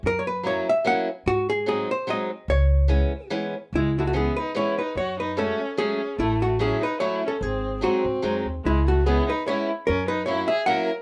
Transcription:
0.03 upright bass F#2
0.07 hollow-body jazz guitar A#4
0.19 hollow-body jazz guitar C#5
0.27 hollow-body jazz guitar B4
0.43 steel-string acoustic guitar F#3 A#3 C#4 E4, hollow-body jazz guitar C#5
0.69 hollow-body jazz guitar E5
0.85 steel-string acoustic guitar F#3 A#3 C#4 E4, hollow-body jazz guitar F#5
1.26 upright bass G#2, hollow-body jazz guitar F#4
1.50 hollow-body jazz guitar G#4
1.66 steel-string acoustic guitar F#3 G#3 C4 D#4, hollow-body jazz guitar G#4
1.91 hollow-body jazz guitar C5
2.07 steel-string acoustic guitar F#3 G#3 C4 D#4, hollow-body jazz guitar D#5
2.48 upright bass C#2, hollow-body jazz guitar C#5
2.88 steel-string acoustic guitar E3 G#3 B3 C#4
3.30 steel-string acoustic guitar E3 G#3 B3 C#4
3.73 upright bass C#2, violin G#3, hollow-body jazz guitar E4
3.98 violin G#3 A3, hollow-body jazz guitar E4 F#4
4.07 violin A3, hollow-body jazz guitar F#4
4.13 steel-string acoustic guitar E3 G#3 B3 C#4, violin B3, hollow-body jazz guitar G#4
4.37 violin D#4, hollow-body jazz guitar B4
4.55 steel-string acoustic guitar E3 G#3 B3 C#4, violin E4, hollow-body jazz guitar C#5
4.79 violin D#4, hollow-body jazz guitar B4
4.95 upright bass F#2, violin F#4, hollow-body jazz guitar C#5
5.20 violin D#4, hollow-body jazz guitar B4
5.37 steel-string acoustic guitar F#3 G#3 A3 C#4, violin C#4, hollow-body jazz guitar A4
5.77 steel-string acoustic guitar F#3 G#3 A3 C#4, violin C#4, hollow-body jazz guitar G#4
6.18 upright bass A1, violin A3, hollow-body jazz guitar E4
6.42 violin A3, hollow-body jazz guitar F#4
6.59 steel-string acoustic guitar F#3 A3 C#4 E4, violin C#4, hollow-body jazz guitar G#4
6.82 violin D#4, hollow-body jazz guitar B4
7.00 steel-string acoustic guitar F#3 A3 C#4 E4, violin E4, hollow-body jazz guitar C#5
7.27 violin C#4, hollow-body jazz guitar A4
7.41 upright bass G#1, violin C4, hollow-body jazz guitar G#4
7.81 steel-string acoustic guitar F#3 G#3 C4 D#4, violin C4, hollow-body jazz guitar F#4
8.04 upright bass G#2
8.22 upright bass F#2, steel-string acoustic guitar F#3 G#3 C4 D#4
8.46 upright bass D#2
8.65 upright bass C#2, violin G#3, hollow-body jazz guitar E4
8.87 violin A3, hollow-body jazz guitar F#4
9.06 steel-string acoustic guitar G#3 B3 C#4 E4, violin B3, hollow-body jazz guitar G#4
9.29 violin D#4, hollow-body jazz guitar B4
9.48 steel-string acoustic guitar G#3 B3 C#4 E4, violin E4, hollow-body jazz guitar C#5
9.87 upright bass F#2, violin C#4, hollow-body jazz guitar A#4
10.08 violin D#4, hollow-body jazz guitar B4
10.26 steel-string acoustic guitar F#3 A#3 C#4 E4, violin E4, hollow-body jazz guitar C#5
10.48 violin G#4, hollow-body jazz guitar E5
10.66 steel-string acoustic guitar F#3 A#3 C#4 E4, violin A#4, hollow-body jazz guitar F#5

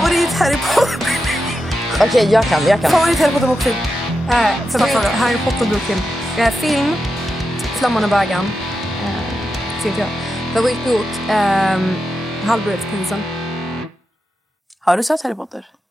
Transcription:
0.06 picked electric bass E1, distorted electric guitar E2, kick, china
0.30 picked electric bass E1, distorted electric guitar E2
0.53 picked electric bass C2, distorted electric guitar C3, kick, china
0.78 picked electric bass E1, distorted electric guitar E2
1.01 picked electric bass E1, distorted electric guitar E2, snare, china
1.24 picked electric bass F1, distorted electric guitar F2, kick
1.47 picked electric bass E1, distorted electric guitar E2, china
1.72 picked electric bass A#1, distorted electric guitar A#2, kick
1.95 picked electric bass E1, distorted electric guitar E2, kick, china
2.20 picked electric bass E1, distorted electric guitar E2
2.42 picked electric bass C2, distorted electric guitar C3, kick, china
2.67 picked electric bass E1, distorted electric guitar E2
2.89 picked electric bass E1, distorted electric guitar E2, snare, china
3.13 picked electric bass F1, distorted electric guitar F2, kick
3.37 picked electric bass E1, distorted electric guitar E2, china
3.61 picked electric bass A#1, distorted electric guitar A#2, kick
3.85 picked electric bass E1, distorted electric guitar E2, kick, china
4.08 picked electric bass E1, distorted electric guitar E2
4.31 picked electric bass C2, distorted electric guitar C3, kick, china
4.56 picked electric bass E1, distorted electric guitar E2
4.79 picked electric bass E1, distorted electric guitar E2, snare, china
5.03 picked electric bass F1, distorted electric guitar F2, kick
5.27 picked electric bass F1, distorted electric guitar F2, snare
5.50 kick
5.62 snare
5.73 picked electric bass E1, distorted electric guitar E2 B2 E3, kick, crash
5.98 picked electric bass E1, kick
6.22 picked electric bass E1, open hi-hat
6.46 picked electric bass E1, kick
6.69 picked electric bass E1, distorted electric guitar E2 B2 E3, snare, open hi-hat
6.94 picked electric bass E1
7.05 kick
7.17 picked electric bass E1, open hi-hat
7.28 kick
7.40 picked electric bass E1, kick
7.64 picked electric bass E1, distorted electric guitar E2 B2 E3, kick, snare
7.76 snare
7.89 picked electric bass E1
8.00 snare
8.11 picked electric bass E1, high tom
8.35 picked electric bass E1, high tom
8.47 mid tom
8.60 picked electric bass E1, distorted electric guitar E2 B2 E3
8.72 mid tom
8.83 picked electric bass E1, mid tom
9.07 picked electric bass E1, mid tom
9.19 floor tom
9.30 picked electric bass E1, floor tom
9.43 floor tom
9.54 picked electric bass E1, distorted electric guitar E2 B2, kick, floor tom, ride bell
9.59 distorted electric guitar E3

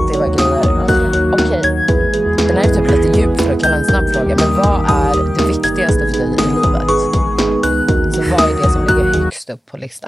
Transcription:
Already playing: analog synth pad D#3 F#3 A#3 F#4, synth bell C#6
0.14 synth keys D#4 F#4 C#5, closed hi-hat
0.26 analog synth bass D#2
0.38 analog synth bass D#2, synth keys D#4 F#4 G#4, synth bell D#6, snare, closed hi-hat
0.63 analog synth bass E2, synth keys D#4 F#4 C#5, kick, closed hi-hat
0.88 analog synth bass D#2, synth keys D#4 F#4 A#4, synth bell F#6, kick, closed hi-hat
1.13 analog synth bass D#2, synth keys D#4 F#4 C#5, closed hi-hat
1.38 analog synth bass D#2, synth keys D#4 F#4 A#4, snare, closed hi-hat
1.63 analog synth bass D#2, synth keys D#4 F#4 C#5, synth bell G#6, closed hi-hat
1.88 analog synth bass E2, analog synth pad E3 G#3 B3 G#4, synth keys E4 G#4 B4, kick, closed hi-hat
2.14 synth keys E4 G#4 B4, closed hi-hat
2.26 analog synth bass E2
2.38 analog synth bass E2, synth keys E4 G#4 B4, snare, closed hi-hat
2.63 analog synth bass F#2, synth keys E4 G#4 B4, kick, closed hi-hat
2.88 analog synth bass E2, synth keys E4 G#4 B4, kick, closed hi-hat
3.14 analog synth bass E2, synth keys E4 G#4 B4, kick, closed hi-hat
3.38 analog synth bass E2, synth keys E4 G#4 B4, snare, closed hi-hat
3.63 analog synth bass C#2, synth keys E4 G#4 B4, synth bell G6, closed hi-hat
3.89 analog synth bass D#2, analog synth pad D#3 G3 A#3 G4, synth keys D#4 G4 A#4, kick, closed hi-hat
4.14 synth keys D#4 G4 A#4, closed hi-hat
4.26 analog synth bass D#2
4.38 analog synth bass D#2, synth keys D#4 G4 A#4, synth bell D#6, snare, closed hi-hat
4.64 analog synth bass E2, synth keys D#4 G4 A#4, kick, closed hi-hat
4.88 analog synth bass D#2, synth keys D#4 G4 A#4, synth bell D#6, kick, closed hi-hat
5.14 analog synth bass D#2, synth keys D#4 G4 A#4, closed hi-hat
5.38 analog synth bass D#2, synth keys D#4 G4 A#4, snare, closed hi-hat
5.63 analog synth bass G1, synth keys D#4 G4 A#4, synth bell G#6, closed hi-hat
5.88 analog synth bass G#1, analog synth pad G#3 B3 G#4, synth keys D#4 G#4 B4, kick, closed hi-hat
6.14 synth keys D#4 G#4 B4, closed hi-hat
6.26 analog synth bass G#1
6.38 analog synth bass G#1, synth keys D#4 G#4 A#4, synth bell D#6, snare, closed hi-hat
6.63 analog synth bass A#1, synth keys D#4 G#4 B4, kick, closed hi-hat
6.88 analog synth bass G#1, synth keys D#4 G#4 B4, synth bell C#6, closed hi-hat
7.13 analog synth bass G#1, synth keys D#4 G#4 B4, kick, closed hi-hat
7.38 analog synth bass G#1, synth keys D#4 G#4 B4, snare, closed hi-hat
7.63 analog synth bass C#2, synth keys D#4 G#4 B4, synth bell F#6, closed hi-hat
7.88 analog synth bass D#2, analog synth pad F#3 A#3 F#4, synth keys D#4 F#4 A#4, kick, closed hi-hat
8.13 synth keys D#4 F#4 A#4, closed hi-hat
8.26 analog synth bass D#2
8.38 analog synth bass D#2, synth keys D#4 F#4 A#4, synth bell D#6, snare, closed hi-hat
8.63 analog synth bass E2, synth keys D#4 F#4 A#4, kick, closed hi-hat
8.88 analog synth bass D#2, synth keys D#4 F#4 A#4, synth bell F#6, kick, closed hi-hat
9.13 analog synth bass D#2, synth keys D#4 F#4 G#4, closed hi-hat

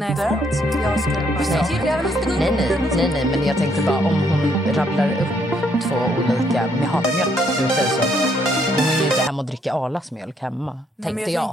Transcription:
0.09 string section D2 D3 G4 C5, synth arpeggio sound D3
0.30 synth arpeggio sound A3
0.41 synth arpeggio sound D4
0.52 synth arpeggio sound D3
0.63 synth arpeggio sound D3
0.74 synth arpeggio sound D4
0.85 synth arpeggio sound A2
0.96 synth arpeggio sound A3
1.07 synth arpeggio sound D3
1.18 synth arpeggio sound D3
1.28 synth arpeggio sound D3
1.39 synth arpeggio sound D4
1.50 synth arpeggio sound D3
1.61 synth arpeggio sound F3
1.72 synth arpeggio sound A2
1.83 string section C2 C3 D#4 A#4, synth arpeggio sound C4
2.04 synth arpeggio sound G4
2.15 synth arpeggio sound C5
2.26 synth arpeggio sound C4
2.37 synth arpeggio sound C4
2.48 synth arpeggio sound C5
2.59 synth arpeggio sound G3
2.70 synth arpeggio sound G4
2.80 synth arpeggio sound C4
2.91 synth arpeggio sound D4
3.02 synth arpeggio sound C4
3.13 synth arpeggio sound C5
3.24 synth arpeggio sound C4
3.35 synth arpeggio sound D#4
3.46 synth arpeggio sound G3
3.56 string section G2 G3 D4, synth arpeggio sound G3
3.78 synth arpeggio sound D4
3.89 synth arpeggio sound G4
4.00 synth arpeggio sound G3
4.11 synth arpeggio sound G3
4.22 synth arpeggio sound G4
4.33 synth arpeggio sound D3
4.43 synth arpeggio sound D4
4.54 synth arpeggio sound G3
4.65 synth arpeggio sound A3
4.76 synth arpeggio sound G3
4.87 synth arpeggio sound G4
4.98 synth arpeggio sound G3
5.09 synth arpeggio sound A#3
5.20 synth arpeggio sound D3
5.30 string section A#2 F3 A#4, synth arpeggio sound A#3
5.52 synth arpeggio sound F4
5.63 synth arpeggio sound A#4
5.74 synth arpeggio sound A#3
5.85 synth arpeggio sound A#3
5.96 synth arpeggio sound A#4
6.07 synth arpeggio sound F3
6.17 synth arpeggio sound F4
6.28 synth arpeggio sound A#3
6.39 synth arpeggio sound C4
6.50 synth arpeggio sound A#3
6.61 synth arpeggio sound A#4
6.72 synth arpeggio sound A#3
6.83 synth arpeggio sound D4
6.94 synth arpeggio sound F3
7.04 string section C3 G3 D#4, synth arpeggio sound C4, supersaw synth D#5
7.26 synth arpeggio sound G4
7.37 synth arpeggio sound C5, supersaw synth F5
7.48 synth arpeggio sound C4
7.59 synth arpeggio sound C4
7.69 synth arpeggio sound C5, supersaw synth G5
7.81 synth arpeggio sound G3
7.91 synth arpeggio sound G4
8.02 synth arpeggio sound C4, supersaw synth D#5
8.13 synth arpeggio sound D4
8.24 synth arpeggio sound C4
8.35 synth arpeggio sound C5
8.46 synth arpeggio sound C4, supersaw synth F5
8.56 synth arpeggio sound D#4
8.67 synth arpeggio sound G3
8.78 synth arpeggio sound C4, supersaw synth A5
9.00 synth arpeggio sound G4
9.11 synth arpeggio sound C5, supersaw synth D#5
9.22 synth arpeggio sound C4

